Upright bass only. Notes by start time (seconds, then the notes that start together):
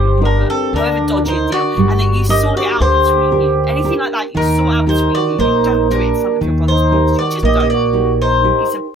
Already playing: G1
0.73 D2
1.77 G1
2.80 D2
4.36 D#2
5.39 A#1
6.41 D#2
7.43 A#1